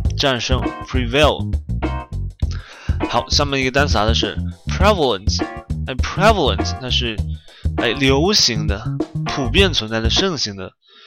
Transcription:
0.05 fingered electric bass G#1, kick, closed hi-hat
0.22 closed hi-hat
0.36 closed hi-hat
0.52 fingered electric bass A#1, kick, closed hi-hat
0.62 clean electric guitar A#3 D#4 F#4 C5, snare
0.81 muted fingered electric bass stroke, closed hi-hat
0.95 fingered electric bass G#1, kick, closed hi-hat
1.11 closed hi-hat
1.23 muted fingered electric bass stroke, kick, closed hi-hat
1.39 fingered electric bass G#2, closed hi-hat
1.53 kick, closed hi-hat
1.69 fingered electric bass A#1, closed hi-hat
1.82 fingered electric bass C2, clean electric guitar A#3 D#4 F#4 C5, snare
2.00 closed hi-hat
2.12 fingered electric bass F#1, closed hi-hat
2.30 closed hi-hat
2.42 fingered electric bass F1, kick, closed hi-hat
2.59 closed hi-hat
2.72 closed hi-hat
2.88 fingered electric bass F1, kick, closed hi-hat
3.01 clean electric guitar A#3 D#4 G4 C5, snare
3.19 muted fingered electric bass stroke, closed hi-hat
3.32 fingered electric bass F1, kick, closed hi-hat
3.49 closed hi-hat
3.61 muted fingered electric bass stroke, closed hi-hat
3.78 fingered electric bass F2, closed hi-hat
3.91 kick, snare, closed hi-hat
4.08 fingered electric bass D#2, kick, closed hi-hat
4.23 snare
4.37 fingered electric bass F2, closed hi-hat
4.51 open hi-hat
4.67 fingered electric bass D2, closed hi-hat
4.80 fingered electric bass D#2, kick, closed hi-hat
4.97 closed hi-hat
5.10 closed hi-hat
5.27 fingered electric bass F2, kick, closed hi-hat
5.39 clean electric guitar A#3 F4 G4 C#5, snare
5.56 muted fingered electric bass stroke, closed hi-hat
5.70 fingered electric bass D#2, kick, closed hi-hat
5.86 closed hi-hat
5.98 muted fingered electric bass stroke, kick, closed hi-hat
6.16 fingered electric bass D#3, closed hi-hat
6.29 kick, snare, closed hi-hat
6.45 fingered electric bass D#2, closed hi-hat
6.59 fingered electric bass F2, clean electric guitar A#3 F4 G4 C#5, snare
6.76 closed hi-hat
6.88 fingered electric bass C#2, snare, closed hi-hat
7.05 closed hi-hat
7.18 fingered electric bass D#2, kick, closed hi-hat
7.34 closed hi-hat
7.48 closed hi-hat
7.64 fingered electric bass D#2, kick, closed hi-hat
7.78 clean electric guitar A#3 F4 G4 C#5, snare
7.95 muted fingered electric bass stroke, closed hi-hat
8.08 fingered electric bass D#2, kick, closed hi-hat
8.25 closed hi-hat
8.38 muted fingered electric bass stroke, closed hi-hat
8.55 fingered electric bass D#3, closed hi-hat
8.68 kick, closed hi-hat
8.85 fingered electric bass C#3, closed hi-hat
9.00 snare
9.15 fingered electric bass D#3, closed hi-hat
9.27 clean electric guitar A#3 F4 G4 C#5, snare, closed hi-hat
9.45 fingered electric bass G1, closed hi-hat
9.57 fingered electric bass G#1, kick, closed hi-hat
9.74 closed hi-hat
9.88 closed hi-hat
10.05 fingered electric bass A#1, kick, closed hi-hat
10.17 clean electric guitar A#3 D#4 F#4 C5, snare

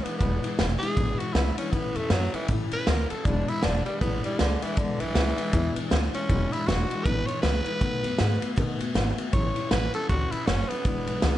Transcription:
0.04 steel-string acoustic guitar E3 G#3 D4 E4, tenor saxophone B3, ride
0.18 upright bass E1, steel-string acoustic guitar E2 B2 E3 G#3 D4 E4, tenor saxophone B3, kick, ride
0.43 steel-string acoustic guitar E3 G#3 D4 E4, muted upright bass stroke, ride
0.58 upright bass E1, steel-string acoustic guitar E3 G#3 D4 E4, snare, ride
0.79 steel-string acoustic guitar G#3 D4 E4, tenor saxophone G#4, ride
0.83 steel-string acoustic guitar E3
0.97 upright bass A1, steel-string acoustic guitar E2 B2 E3 G#3 D4 E4, kick, ride
1.19 steel-string acoustic guitar E3 G#3 D4 E4, tenor saxophone F#4, ride
1.33 upright bass C#2, steel-string acoustic guitar E3 G#3 D4 E4, tenor saxophone E4, snare, ride
1.57 steel-string acoustic guitar E3 G#3 D4 E4, tenor saxophone C#4, muted upright bass stroke, ride
1.72 upright bass A1, steel-string acoustic guitar A2 E3 G3 C#4 E4, tenor saxophone B3, kick, ride
1.95 upright bass E2, steel-string acoustic guitar G3 C#4 E4, tenor saxophone A3, ride
2.10 upright bass F#2, steel-string acoustic guitar E3 G3 C#4 E4, tenor saxophone F#3, snare, ride
2.34 tenor saxophone E3, steel-string acoustic guitar G3 C#4 E4, muted upright bass stroke, ride
2.48 upright bass A2, steel-string acoustic guitar A2 E3 G3 C#4 E4, kick, ride
2.71 steel-string acoustic guitar C#4 E4, tenor saxophone B4, muted upright bass stroke, ride
2.76 steel-string acoustic guitar G3
2.87 upright bass D2, steel-string acoustic guitar E3 G3 C#4 E4, tenor saxophone A#4, snare, ride
3.10 steel-string acoustic guitar G3 C#4 E4, tenor saxophone A4, ride
3.25 upright bass E1, steel-string acoustic guitar E2 B2 E3 G#3 D4 E4, tenor saxophone D4, kick, ride
3.48 steel-string acoustic guitar E3 G#3 D4 E4, tenor saxophone E4, muted upright bass stroke, ride
3.63 upright bass E1, steel-string acoustic guitar E3 G#3 D4 E4, tenor saxophone D4, snare, ride
3.86 steel-string acoustic guitar E3 G#3 D4 E4, tenor saxophone G3, muted upright bass stroke, ride
4.01 upright bass A1, steel-string acoustic guitar E2 B2 E3 G#3 D4 E4, tenor saxophone B3, kick, ride
4.24 tenor saxophone G3, steel-string acoustic guitar G#3 D4 E4, muted upright bass stroke, ride
4.28 steel-string acoustic guitar E3
4.39 upright bass C#2, tenor saxophone D3, steel-string acoustic guitar E3 G#3 D4 E4, snare, ride
4.62 tenor saxophone E3, steel-string acoustic guitar E3 G#3 D4 E4, ride
4.77 upright bass E1, steel-string acoustic guitar E2 B2 E3 G#3 D4 E4, tenor saxophone D3, kick, ride
5.00 upright bass B1, tenor saxophone E3, steel-string acoustic guitar E3 G#3 D4 E4, ride
5.15 upright bass C#2, steel-string acoustic guitar E3 G#3 D4 E4, snare, ride
5.37 steel-string acoustic guitar E3 G#3 D4 E4, ride
5.53 steel-string acoustic guitar E2 B2 E3 G#3 D4 E4, upright bass E2, kick, ride
5.76 steel-string acoustic guitar E3 G#3 D4 E4, muted upright bass stroke, ride
5.90 upright bass D2, steel-string acoustic guitar E3 G#3 D4 E4, snare, ride
6.13 steel-string acoustic guitar E3 G#3 D4 E4, tenor saxophone C#4, ride
6.29 upright bass E1, steel-string acoustic guitar E2 B2 E3 G#3 D4 E4, kick, ride
6.51 steel-string acoustic guitar E3 G#3 D4 E4, tenor saxophone E4, muted upright bass stroke, ride
6.66 upright bass E1, steel-string acoustic guitar E3 G#3 D4 E4, tenor saxophone F#4, snare, ride
6.89 steel-string acoustic guitar E3 G#3 D4 E4, ride
7.04 upright bass A1, steel-string acoustic guitar E2 B2 E3 G#3 D4 E4, tenor saxophone B4, kick, ride
7.27 steel-string acoustic guitar E3 G#3 D4 E4, tenor saxophone C#5, ride
7.42 upright bass C#2, steel-string acoustic guitar E3 G#3 D4 E4, tenor saxophone B4, snare, ride
7.65 steel-string acoustic guitar E3 G#3 D4 E4, ride
7.81 upright bass B1, steel-string acoustic guitar B2 D#3 A3 B3 F#4, kick, ride
8.03 upright bass F#2, steel-string acoustic guitar A3 B3 F#4, ride
8.18 upright bass G#2, steel-string acoustic guitar D#3 A3 B3 F#4, snare, ride
8.41 steel-string acoustic guitar A3 B3 F#4, muted upright bass stroke, ride
8.56 steel-string acoustic guitar B2 D#3 A3 B3 F#4, upright bass B2, kick, ride
8.79 steel-string acoustic guitar A3 B3 F#4, muted upright bass stroke, ride
8.94 upright bass G#1, steel-string acoustic guitar D#3 A3 B3 F#4, snare, ride
9.18 steel-string acoustic guitar A3 B3 F#4, muted upright bass stroke, ride
9.33 upright bass A1, steel-string acoustic guitar A2 E3 G3 C#4 E4, tenor saxophone C#5, kick, ride
9.56 steel-string acoustic guitar G3 C#4 E4, muted upright bass stroke, ride
9.71 upright bass A1, steel-string acoustic guitar E3 G3 C#4 E4, tenor saxophone B4, snare, ride
9.94 steel-string acoustic guitar G3 C#4 E4, tenor saxophone A4, muted upright bass stroke, ride
10.09 upright bass D2, steel-string acoustic guitar A2 E3 G3 C#4 E4, tenor saxophone F#4, kick, ride
10.31 steel-string acoustic guitar G3 C#4 E4, tenor saxophone E4, muted upright bass stroke, ride
10.46 upright bass F#1, steel-string acoustic guitar E3 G3 C#4 E4, tenor saxophone C#4, snare, ride
10.68 steel-string acoustic guitar G3 C#4 E4, tenor saxophone B3, ride
10.85 upright bass E1, steel-string acoustic guitar E2 B2 E3 G#3 D4 E4, kick, ride
11.07 upright bass B1, steel-string acoustic guitar E3 G#3 D4 E4, ride
11.22 upright bass C#2, steel-string acoustic guitar E3 G#3 D4 E4, snare, ride

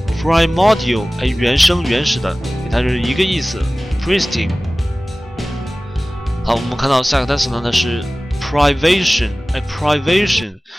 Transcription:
Already playing: synth keys G4
0.05 picked electric bass A1, clean electric guitar A2 G3, upright piano G3 C4 E4, synth keys A4, kick, closed hi-hat
0.10 clean electric guitar C4 E4, upright piano A4
0.23 closed hi-hat
0.37 clean electric guitar A2 G3 C4 E4, synth keys B4, kick, closed hi-hat
0.51 picked electric bass A1, clean electric guitar C4 E4, closed hi-hat
0.55 clean electric guitar G3
0.66 picked electric bass B1, clean electric guitar A2 G3 C4 E4, snare
0.82 synth keys A4
0.95 picked electric bass A1, clean electric guitar A2 G3 C4, closed hi-hat
0.99 clean electric guitar E4
1.10 clean electric guitar G3 C4 E4, closed hi-hat
1.25 picked electric bass A2, synth keys G4, kick, closed hi-hat
1.39 clean electric guitar G3 C4 E4, synth keys G4
1.54 picked electric bass E2, clean electric guitar A2 G3 C4 E4, kick, closed hi-hat
1.69 clean electric guitar C4 E4, closed hi-hat
1.73 clean electric guitar G3
1.84 picked electric bass C2, clean electric guitar A2 G3 C4 E4, synth keys A4, snare
2.00 synth keys A4
2.14 picked electric bass B1, closed hi-hat
2.29 closed hi-hat
2.41 picked electric bass C2, clean electric guitar C3 E3 B3 D4, upright piano E3 C4 D4, synth keys G4, closed hi-hat
2.46 upright piano B4
2.58 closed hi-hat
2.72 clean electric guitar C3 E3 B3 D4, kick, closed hi-hat
2.87 picked electric bass C2, clean electric guitar E3 B3 D4, closed hi-hat
3.01 picked electric bass D2, clean electric guitar C3 E3 B3 D4, snare
3.31 picked electric bass C2, clean electric guitar C3 E3 B3, closed hi-hat
3.35 clean electric guitar D4
3.46 clean electric guitar E3 B3 D4, closed hi-hat
3.61 picked electric bass C3, kick, closed hi-hat
3.75 clean electric guitar E3 B3 D4, snare, closed hi-hat
3.89 picked electric bass G2, clean electric guitar C3 E3 B3 D4, kick, closed hi-hat
4.04 clean electric guitar E3 B3 D4, closed hi-hat
4.20 clean electric guitar C3 E3 B3 D4, snare
4.35 picked electric bass E2, high tom
4.50 picked electric bass F#1, mid tom
4.64 floor tom
4.78 picked electric bass G1, clean electric guitar G3 B3 A4, synth keys G4, kick, closed hi-hat
5.08 picked electric bass G1, closed hi-hat
5.22 clean electric guitar B3 F#4 A4
5.37 picked electric bass B1, clean electric guitar G3 B3 F#4 A4, synth keys F#4, snare, closed hi-hat
5.66 picked electric bass G1, clean electric guitar G3 B3 F#4, synth keys A4, closed hi-hat
5.70 clean electric guitar A4
5.96 picked electric bass G1, synth keys G4, kick, closed hi-hat
6.10 clean electric guitar F#4 A4
6.14 clean electric guitar B3
6.25 picked electric bass A1, clean electric guitar G3 B3 F#4 A4, kick, closed hi-hat
6.54 clean electric guitar G3 B3 F#4 A4, snare, closed hi-hat
6.83 clean electric guitar G3 B3 F#4 A4, closed hi-hat
7.13 picked electric bass C2, clean electric guitar C3 G3 B3 E4, synth keys G4, kick, closed hi-hat
7.29 closed hi-hat
7.43 picked electric bass C2, closed hi-hat
7.57 clean electric guitar G3 B3 E4
7.72 picked electric bass E2, clean electric guitar C3 G3 B3 E4, synth keys F#4, snare, closed hi-hat
7.86 clean electric guitar G3 B3 E4
8.01 picked electric bass C2, clean electric guitar C3 G3 B3 E4, synth keys E4, closed hi-hat
8.15 clean electric guitar B3 E4
8.19 clean electric guitar G3
8.31 picked electric bass C2, synth keys G4, kick, closed hi-hat
8.44 clean electric guitar G3 B3 E4
8.59 picked electric bass D2, clean electric guitar C3 G3 B3 E4, kick, closed hi-hat
8.89 clean electric guitar C3 G3 B3 E4, snare, closed hi-hat
9.18 clean electric guitar C3 G3 B3 E4, kick, closed hi-hat
9.48 picked electric bass G1, clean electric guitar G3 B3 A4, synth keys G4, kick, closed hi-hat
9.63 closed hi-hat
9.77 picked electric bass G1, closed hi-hat
9.91 clean electric guitar B3 F#4 A4
10.06 picked electric bass B1, clean electric guitar G3 B3 F#4 A4, synth keys F#4, snare, closed hi-hat
10.36 picked electric bass G1, clean electric guitar G3 B3 F#4 A4, synth keys A4, closed hi-hat

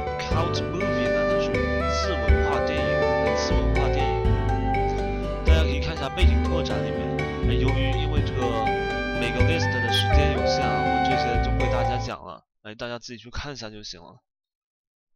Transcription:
Already playing: upright bass D2, cuban tres A4, clarinet F#5
0.07 nylon-string guitar B4
0.31 upright bass G1, steel-string acoustic guitar D3 A3 D4 F#4, nylon-string guitar A4, cuban tres D5
0.56 steel-string acoustic guitar A3 D4 F#4, cuban tres D4
0.80 steel-string acoustic guitar D3 G3 B3 G4, clarinet D5, claves
1.05 steel-string acoustic guitar G3 B3 G4, cuban tres D4
1.30 steel-string acoustic guitar D3 G3 B3 G4
1.54 upright bass D2, steel-string acoustic guitar G3 B3 G4, cuban tres B4, clarinet D5, claves
1.80 clarinet E5, muted steel-string acoustic guitar stroke
2.03 cuban tres G4, clarinet D5
2.28 upright bass D2, steel-string acoustic guitar D3 G3 B3 G4, clarinet B4, claves
2.53 steel-string acoustic guitar G3 B3 G4, cuban tres C5, clarinet D5
2.77 steel-string acoustic guitar D3 A3 C4 F#4, cuban tres C4
3.02 steel-string acoustic guitar A3 C4 F#4, nylon-string guitar A4
3.26 steel-string acoustic guitar D3 A3 C4 F#4, cuban tres F#4, nylon-string guitar B4, claves
3.50 upright bass A1, steel-string acoustic guitar A3 C4 F#4, nylon-string guitar A4
3.75 cuban tres C4, nylon-string guitar F#4, muted steel-string acoustic guitar stroke, claves
3.99 cuban tres F#4, nylon-string guitar A4
4.24 upright bass G1, steel-string acoustic guitar D3 A3 C4 F#4
4.49 steel-string acoustic guitar A3 C4 F#4, cuban tres G4
4.73 steel-string acoustic guitar D3 G3 B3 G4, claves
4.98 steel-string acoustic guitar G3 B3 G4, cuban tres D4
5.23 steel-string acoustic guitar D3 G3 B3 G4
5.47 upright bass D2, steel-string acoustic guitar G3 B3 G4, cuban tres B4, claves
5.72 muted steel-string acoustic guitar stroke
5.96 cuban tres G4
6.21 upright bass D2, steel-string acoustic guitar D3 G3 B3 G4, claves
6.45 steel-string acoustic guitar G3 B3 G4, cuban tres C5
6.70 steel-string acoustic guitar D3 A3 C4 F#4, cuban tres C4
6.94 steel-string acoustic guitar A3 C4 F#4
7.18 steel-string acoustic guitar D3 A3 C4 F#4, cuban tres F#4, claves
7.43 upright bass A1, steel-string acoustic guitar A3 C4 F#4
7.68 cuban tres C4, muted steel-string acoustic guitar stroke, claves
7.93 cuban tres F#4
8.16 upright bass G1, steel-string acoustic guitar D3 A3 C4 F#4
8.41 steel-string acoustic guitar A3 C4 F#4, cuban tres G4
8.65 steel-string acoustic guitar D3 G3 B3 G4, clarinet G5, claves
8.90 steel-string acoustic guitar G3 B3 G4, cuban tres D4
9.14 steel-string acoustic guitar D3 G3 B3 G4
9.39 upright bass G2, steel-string acoustic guitar G3 B3 G4, cuban tres B4, clarinet G5, claves
9.62 clarinet A5, muted steel-string acoustic guitar stroke
9.88 cuban tres G4, clarinet G5
10.12 upright bass D2, steel-string acoustic guitar D3 G3 B3 G4, clarinet D5, claves
10.36 steel-string acoustic guitar G3 B3 G4, cuban tres C5, clarinet F#5
10.61 steel-string acoustic guitar D3 A3 C4 F#4, cuban tres C4
10.86 steel-string acoustic guitar A3 C4 F#4, nylon-string guitar C5
11.10 steel-string acoustic guitar D3 A3 C4 F#4, cuban tres F#4, nylon-string guitar D5, claves
11.34 upright bass A1, steel-string acoustic guitar A3 C4 F#4
11.60 cuban tres C4, nylon-string guitar B4, muted steel-string acoustic guitar stroke, claves
11.85 cuban tres F#4

